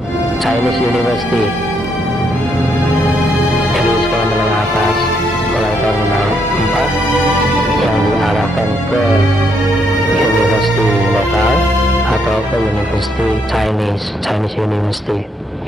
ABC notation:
X:1
M:4/4
L:1/16
Q:1/4=54
K:Fm
V:1 name="Violin section"
f2 g6 a8 | =a4 g2 =b8 z2 | g2 b6 c'3 b g a g2 |]
V:2 name="Violin section"
f4 a2 g2 f2 e6 | =d2 =e2 f4 g2 =a2 g2 f2 | e4 d2 f6 =e4 |]
V:3 name="Cello section"
F2 G6 A8 | =A4 G2 =B8 z2 | G2 B6 c3 B G A G2 |]
V:4 name="Viola section"
C4 B,2 A,2 C4 F4- | F4 =E4 =D4 D2 _D2- | D4 E2 F6 =E4 |]
V:5 name="Double bass section" clef=bass
F,,,16 | F,,,16 | G,,,4 B,,,4 C,,4 C,,4 |]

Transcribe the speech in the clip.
Chinese University. Jadi sekolah menengah atas mulai tahun 54 yang diarahkan ke university lokal atau ke university Chinese Chinese University.